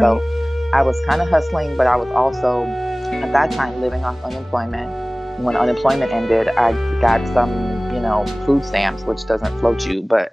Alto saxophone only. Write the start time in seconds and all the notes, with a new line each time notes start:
Already playing: A#4
1.94 G4
2.33 F#4
4.74 F#4
5.54 A4
5.92 B4
6.72 G4
7.11 F#4
9.47 G4